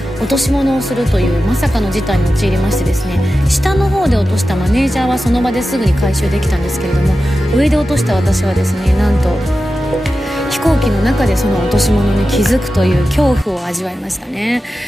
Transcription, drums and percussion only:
0.16 cabasa soft
0.46 kick loud
0.46 cabasa medium
1.06 kick medium
1.06 cabasa soft
1.66 kick loud
1.66 cabasa soft
2.26 kick loud
2.26 cabasa soft
2.56 cabasa soft
2.86 kick loud
2.86 cabasa medium
3.46 kick loud
3.46 cabasa medium
4.06 kick loud
4.06 cabasa soft
4.66 kick loud
4.66 cabasa soft
4.96 cabasa soft
5.26 kick loud
5.26 cabasa medium
5.86 kick loud
5.86 cabasa medium
6.46 kick loud
6.46 cabasa soft
7.06 kick loud
7.06 cabasa soft
7.36 cabasa soft
7.66 kick loud
7.66 cabasa soft
8.26 kick loud
8.26 cabasa soft
8.56 cabasa soft
8.86 kick loud
8.86 cabasa soft
9.16 mid tom medium
9.46 kick medium
9.46 cabasa soft
9.76 cabasa soft
10.06 finger snap medium
10.06 kick loud
10.06 cabasa soft
10.66 kick loud
10.66 cabasa soft
11.26 kick loud
11.26 cabasa soft
11.56 mid tom medium
11.86 kick medium
11.86 cabasa soft
12.16 cabasa soft
12.46 finger snap medium
12.46 kick loud
12.46 cabasa soft
12.93 mid tom medium
13.06 kick loud
13.06 cabasa soft

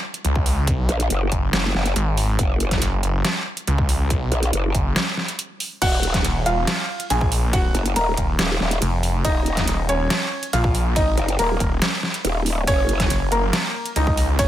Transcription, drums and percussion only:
0.14 closed hi-hat soft
0.25 closed hi-hat medium
0.36 kick loud
0.46 open hi-hat medium
0.67 kick loud
0.67 closed hi-hat medium
0.89 closed hi-hat medium
1.00 closed hi-hat medium
1.10 closed hi-hat medium
1.32 kick medium
1.32 closed hi-hat medium
1.53 snare loud
1.53 closed hi-hat medium
1.75 snare soft
1.86 closed hi-hat soft
1.96 closed hi-hat medium
2.17 open hi-hat medium
2.39 kick loud
2.39 closed hi-hat medium
2.60 closed hi-hat medium
2.71 kick medium
2.71 snare soft
2.71 closed hi-hat medium
2.82 closed hi-hat medium
3.03 closed hi-hat medium
3.25 snare loud
3.25 closed hi-hat medium
3.57 closed hi-hat soft
3.67 closed hi-hat medium
3.78 kick loud
3.89 open hi-hat medium
4.10 kick loud
4.10 closed hi-hat medium
4.32 closed hi-hat medium
4.43 closed hi-hat medium
4.53 closed hi-hat medium
4.75 kick medium
4.75 closed hi-hat medium
4.96 snare loud
4.96 closed hi-hat medium
5.17 snare soft
5.28 closed hi-hat medium
5.39 closed hi-hat medium
5.60 open hi-hat loud
5.82 kick loud
5.82 closed hi-hat medium
5.82 crash medium
5.82 ride medium
6.03 closed hi-hat medium
6.14 kick medium
6.14 snare soft
6.14 closed hi-hat medium
6.25 closed hi-hat medium
6.25 ride soft
6.46 closed hi-hat medium
6.67 snare loud
6.67 closed hi-hat medium
6.67 ride medium
7.00 closed hi-hat medium
7.10 closed hi-hat medium
7.10 ride soft
7.21 kick loud
7.32 open hi-hat loud
7.53 kick loud
7.53 closed hi-hat medium
7.53 ride medium
7.75 closed hi-hat medium
7.86 closed hi-hat medium
7.96 closed hi-hat medium
7.96 ride soft
8.17 kick medium
8.17 closed hi-hat medium
8.39 snare loud
8.39 closed hi-hat medium
8.39 ride medium
8.60 snare soft
8.71 closed hi-hat medium
8.82 closed hi-hat medium
8.82 ride soft
9.03 open hi-hat medium
9.25 kick loud
9.25 closed hi-hat medium
9.25 ride medium
9.46 closed hi-hat medium
9.57 kick medium
9.57 snare soft
9.57 closed hi-hat medium
9.68 closed hi-hat medium
9.68 ride soft
9.89 closed hi-hat medium
10.10 snare loud
10.10 closed hi-hat medium
10.10 ride medium
10.43 closed hi-hat medium
10.53 closed hi-hat medium
10.53 ride soft
10.64 kick loud
10.75 open hi-hat medium
10.96 kick loud
10.96 closed hi-hat medium
10.96 ride medium
11.17 closed hi-hat medium
11.28 closed hi-hat medium
11.39 closed hi-hat medium
11.39 ride soft
11.60 kick medium
11.60 closed hi-hat medium
11.82 snare loud
11.82 closed hi-hat medium
11.82 ride medium
12.03 snare soft
12.14 closed hi-hat medium
12.25 closed hi-hat medium
12.25 ride soft
12.46 open hi-hat medium
12.67 kick loud
12.67 closed hi-hat medium
12.67 ride medium
12.89 closed hi-hat medium
13.00 kick medium
13.00 snare soft
13.00 closed hi-hat medium
13.10 closed hi-hat medium
13.10 ride soft
13.32 closed hi-hat medium
13.53 snare loud
13.53 closed hi-hat medium
13.53 ride medium
13.86 closed hi-hat soft
13.96 closed hi-hat medium
13.96 ride soft
14.07 kick loud
14.17 open hi-hat medium
14.39 kick loud
14.39 closed hi-hat medium
14.39 ride medium

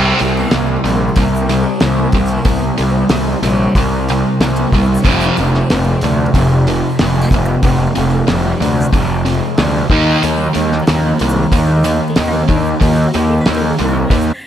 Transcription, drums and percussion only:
0.19 open hi-hat soft
0.51 snare loud
0.51 open hi-hat medium
0.85 open hi-hat soft
1.16 kick medium
1.16 open hi-hat medium
1.49 snare soft
1.49 open hi-hat soft
1.80 snare loud
1.80 open hi-hat medium
2.12 kick medium
2.12 open hi-hat medium
2.45 kick loud
2.45 open hi-hat medium
2.78 open hi-hat soft
3.09 snare loud
3.09 open hi-hat medium
3.43 open hi-hat soft
3.75 kick medium
3.75 open hi-hat medium
4.09 open hi-hat soft
4.41 snare loud
4.41 open hi-hat medium
4.72 kick medium
4.72 open hi-hat soft
5.05 kick loud
5.05 open hi-hat medium
5.38 open hi-hat soft
5.54 snare soft
5.70 snare loud
5.70 open hi-hat medium
6.01 open hi-hat soft
6.34 kick medium
6.34 open hi-hat medium
6.67 open hi-hat soft
6.99 snare loud
6.99 open hi-hat medium
7.31 kick medium
7.31 open hi-hat medium
7.63 kick loud
7.63 open hi-hat medium
7.95 open hi-hat medium
8.28 snare loud
8.28 open hi-hat medium
8.62 open hi-hat soft
8.93 kick medium
8.93 open hi-hat medium
9.26 open hi-hat soft
9.58 snare loud
9.58 open hi-hat medium
9.90 kick loud
9.90 open hi-hat soft
10.23 open hi-hat medium
10.55 open hi-hat soft
10.72 snare soft
10.87 snare loud
10.87 open hi-hat medium
11.19 open hi-hat soft
11.52 kick medium
11.52 open hi-hat medium
11.84 open hi-hat medium
12.16 snare loud
12.16 open hi-hat medium
12.49 kick medium
12.49 open hi-hat soft
12.81 kick loud
12.81 open hi-hat medium
13.14 open hi-hat medium
13.46 snare loud
13.46 open hi-hat medium
13.79 open hi-hat soft
14.10 kick medium
14.10 open hi-hat medium

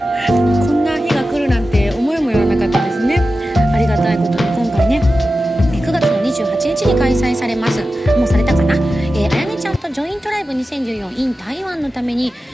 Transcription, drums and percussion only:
0.27 closed hi-hat medium
0.27 shaker medium
0.54 shaker soft
0.67 shaker soft
0.95 shaker medium
1.10 snare loud
1.10 clap loud
1.10 closed hi-hat medium
1.10 shaker medium
1.35 shaker soft
1.49 kick medium
1.49 shaker medium
1.73 kick medium
1.73 shaker medium
1.91 closed hi-hat medium
1.91 shaker medium
2.16 shaker soft
2.34 shaker soft
2.72 snare loud
2.72 clap medium
2.72 closed hi-hat medium
2.72 shaker medium
3.00 shaker soft
3.16 kick medium
3.16 shaker soft
3.55 kick medium
3.55 closed hi-hat medium
3.55 shaker medium
3.82 shaker soft
3.95 shaker soft
4.24 shaker medium
4.39 snare loud
4.39 clap medium
4.39 closed hi-hat medium
4.39 shaker medium
4.64 shaker soft
4.78 kick medium
4.78 shaker soft
5.02 kick medium
5.02 shaker medium
5.20 closed hi-hat medium
5.20 shaker medium
5.44 shaker soft
5.59 kick medium
5.59 shaker soft
6.01 snare loud
6.01 clap medium
6.01 closed hi-hat medium
6.01 shaker medium
6.29 shaker soft
6.45 shaker medium
6.84 closed hi-hat medium
6.84 shaker medium
7.10 shaker soft
7.24 shaker soft
7.52 shaker medium
7.67 snare loud
7.67 clap loud
7.67 closed hi-hat medium
7.67 shaker medium
7.92 shaker soft
8.06 kick medium
8.06 shaker soft
8.30 kick loud
8.30 shaker medium
8.49 closed hi-hat medium
8.49 shaker medium
8.73 shaker soft
8.92 shaker soft
9.14 shaker soft
9.30 snare loud
9.30 clap medium
9.30 closed hi-hat medium
9.30 shaker medium
9.57 shaker soft

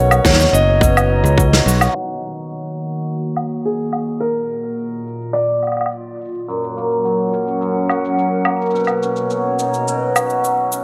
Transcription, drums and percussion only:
0.11 cabasa soft
0.11 low woodblock medium
0.25 kick loud
0.25 snare medium
0.25 cabasa medium
0.29 snare medium
0.32 snare soft
0.36 snare soft
0.40 snare soft
0.40 cabasa soft
0.44 snare soft
0.47 snare soft
0.50 snare soft
0.55 cabasa medium
0.81 kick loud
0.81 cabasa medium
0.97 cabasa soft
0.97 low woodblock medium
1.26 cabasa medium
1.38 kick loud
1.38 cabasa medium
1.53 snare medium
1.53 cabasa soft
1.68 cabasa medium
1.81 cabasa soft
1.81 low woodblock medium
2.10 cabasa soft
2.24 cabasa medium
2.38 cabasa soft
2.53 cabasa soft
2.95 cabasa soft
3.08 cabasa soft
3.36 cabasa medium
3.36 low woodblock medium
3.51 cabasa soft
3.64 cabasa soft
3.93 cabasa medium
3.93 low woodblock medium
4.08 cabasa soft
4.18 cabasa soft
4.23 cabasa medium
4.27 cabasa soft
4.38 cabasa soft
4.50 cabasa medium
4.65 cabasa soft
4.79 cabasa soft
5.07 cabasa medium
5.22 cabasa soft
5.36 cabasa soft
5.63 cabasa medium
5.63 low woodblock soft
5.67 low woodblock soft
5.72 low woodblock soft
5.77 cabasa soft
5.77 low woodblock soft
5.81 low woodblock medium
5.86 low woodblock medium
5.92 cabasa soft
6.21 cabasa medium
6.25 cabasa medium
6.28 cabasa soft
6.31 cabasa soft
6.34 cabasa soft
6.39 cabasa soft
6.43 cabasa soft
6.46 cabasa soft
6.49 cabasa medium
6.64 cabasa soft
6.78 cabasa medium
6.91 cabasa soft
7.05 cabasa medium
7.33 cabasa medium
7.47 cabasa soft
7.62 cabasa medium
7.89 cabasa medium
7.89 low woodblock medium
8.05 cabasa soft
8.19 cabasa medium
8.45 low woodblock medium
8.61 cabasa soft
8.66 cabasa soft
8.70 cabasa soft
8.75 cabasa medium
8.80 cabasa soft
8.84 cabasa soft
8.84 low woodblock medium
8.87 cabasa soft
9.03 cabasa medium
9.16 cabasa soft
9.30 cabasa medium
9.59 cabasa medium
9.74 cabasa soft
9.88 cabasa medium
10.16 cabasa medium
10.16 low woodblock medium
10.30 cabasa soft
10.44 cabasa soft
10.72 cabasa medium

